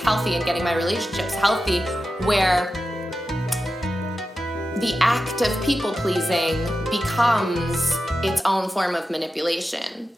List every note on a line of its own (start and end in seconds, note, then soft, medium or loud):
0.03 0.39 B1 medium
0.03 0.39 B3 medium
0.03 0.38 D#4 medium
0.03 0.38 B4 medium
0.21 0.38 F#4 soft
0.21 0.39 B4 soft
0.21 0.39 D#5 soft
0.39 0.57 B3 medium
0.39 0.69 F#4 soft
0.39 0.57 G4 medium
0.39 0.70 B4 soft
0.39 0.69 D#5 soft
0.58 0.94 F#2 medium
0.58 0.94 F#3 medium
0.58 0.93 B3 medium
0.58 0.92 F#4 medium
0.78 0.94 F#4 soft
0.78 0.94 B4 soft
0.78 0.94 D#5 soft
0.94 1.11 D#4 medium
0.94 1.09 F#4 soft
0.94 1.10 B4 medium
0.94 1.09 B4 soft
0.94 1.09 D#5 soft
1.12 1.48 G1 medium
1.12 1.48 G3 medium
1.12 1.32 E4 medium
1.12 1.31 B4 medium
1.32 1.48 G4 soft
1.32 1.48 G4 medium
1.32 1.49 B4 soft
1.32 1.50 D5 medium
1.32 1.48 E5 medium
1.48 1.65 F#4 medium
1.48 1.79 G4 soft
1.48 1.79 B4 soft
1.48 1.66 D5 medium
1.48 1.79 D5 soft
1.66 2.01 D2 medium
1.66 2.02 D3 medium
1.66 1.87 E4 medium
1.66 1.84 B4 medium
1.85 2.04 C4 medium
1.85 2.03 G4 soft
1.85 2.01 A4 medium
1.85 2.04 B4 soft
1.85 2.04 D5 medium
2.02 2.20 B3 medium
2.02 2.18 G4 medium
2.02 2.18 G4 soft
2.02 2.18 B4 soft
2.02 2.18 D5 soft
2.19 2.55 A1 medium
2.19 2.56 A3 medium
2.19 2.41 C4 medium
2.19 2.38 A4 medium
2.37 2.58 D4 medium
2.37 2.56 A4 soft
2.37 2.55 B4 medium
2.37 2.55 B4 soft
2.37 2.57 C5 medium
2.54 2.62 C4 medium
2.54 2.63 A4 medium
2.54 2.86 A4 soft
2.54 2.86 B4 soft
2.54 2.87 C5 medium
2.72 3.08 E2 medium
2.72 3.09 E3 medium
2.72 3.08 E4 medium
2.72 3.07 C5 medium
2.93 3.10 A4 soft
2.93 3.09 B4 soft
2.93 3.10 C5 soft
3.10 3.28 D4 medium
3.10 3.24 A4 soft
3.10 3.26 B4 medium
3.10 3.24 B4 soft
3.10 3.25 C5 soft
3.28 3.63 B1 medium
3.28 3.47 B3 medium
3.28 3.46 D#4 medium
3.28 3.46 B4 medium
3.46 3.65 F#4 medium
3.46 3.62 A4 soft
3.46 3.62 B4 soft
3.46 3.63 D#5 medium
3.63 3.81 E4 medium
3.63 3.93 A4 soft
3.63 3.93 B4 soft
3.63 3.81 C5 medium
3.63 3.93 D#5 soft
3.82 4.16 F#2 medium
3.82 4.17 F#3 medium
3.82 4.16 D#4 medium
3.82 4.15 B4 medium
4.02 4.16 A4 soft
4.02 4.18 B4 soft
4.02 4.18 D#5 soft
4.18 4.23 F#4 medium
4.18 4.31 A4 soft
4.18 4.32 B4 soft
4.18 4.26 D#5 medium
4.18 4.32 D#5 medium
4.36 4.71 E2 medium
4.36 4.71 E3 medium
4.36 5.22 E4 medium
4.36 5.23 B4 medium
4.55 4.70 D4 soft
4.55 4.71 E4 soft
4.55 4.71 G4 soft
4.72 5.01 D4 soft
4.72 5.01 E4 soft
4.72 5.01 G4 soft
4.90 5.25 B1 medium
4.90 5.25 B2 medium
5.09 5.26 D4 soft
5.09 5.26 E4 soft
5.09 5.27 G4 soft
5.26 5.40 D4 soft
5.26 5.40 E4 soft
5.26 5.41 G4 soft
5.26 5.43 G4 medium
5.26 5.42 B4 medium
5.44 5.78 A1 medium
5.44 5.79 A3 medium
5.44 5.62 A4 medium
5.44 5.61 C5 medium
5.60 5.77 G4 soft
5.60 5.77 A4 soft
5.60 5.78 C5 soft
5.60 5.71 C5 medium
5.60 5.67 E5 medium
5.78 6.07 G4 soft
5.78 6.08 A4 soft
5.78 5.93 B4 medium
5.78 6.08 C5 medium
5.78 5.93 D5 medium
5.94 6.32 A2 medium
5.94 6.31 E3 medium
5.94 5.97 D5 medium
5.94 6.14 E5 medium
5.94 5.96 F5 medium
5.98 6.15 C5 medium
6.15 6.29 G4 medium
6.15 6.29 A4 soft
6.15 6.30 C5 medium
6.15 6.31 E5 medium
6.15 6.32 G5 medium
6.30 6.60 G4 soft
6.30 6.60 A4 soft
6.30 6.61 C5 medium
6.30 6.48 D5 medium
6.30 6.48 F5 medium
6.48 6.84 E3 medium
6.48 6.66 C5 medium
6.48 6.67 E5 medium
6.52 6.86 A1 medium
6.67 6.83 G4 soft
6.67 6.83 A4 soft
6.67 6.85 B4 medium
6.67 6.84 C5 soft
6.67 6.85 D5 medium
6.84 7.14 G4 medium
6.84 7.14 A4 soft
6.84 7.02 A4 medium
6.84 7.14 C5 medium
6.84 7.02 C5 medium
7.01 7.38 A2 medium
7.01 7.38 E3 medium
7.01 7.37 C5 medium
7.01 7.36 E5 medium
7.22 7.38 G4 soft
7.22 7.38 A4 soft
7.22 7.38 C5 soft
7.38 7.55 F4 medium
7.38 7.53 G4 soft
7.38 7.55 A4 medium
7.38 7.53 A4 soft
7.38 7.53 C5 medium
7.55 7.90 E1 medium
7.55 7.91 E3 medium
7.55 7.73 G#4 medium
7.55 7.74 B4 medium
7.74 7.92 E4 soft
7.74 7.93 G#4 soft
7.74 7.93 B4 medium
7.74 7.91 C5 medium
7.74 7.91 E5 medium
7.89 8.07 B4 medium
7.89 8.08 D5 medium
7.94 8.22 E4 soft
7.94 8.23 G#4 soft
7.94 8.23 B4 medium
8.08 8.40 E2 medium
8.08 8.40 B2 medium
8.08 8.27 B4 medium
8.08 8.27 E5 medium
8.27 8.40 E4 soft
8.27 8.40 G#4 soft
8.27 8.40 B4 medium
8.27 8.40 E5 medium
8.27 8.40 G#5 medium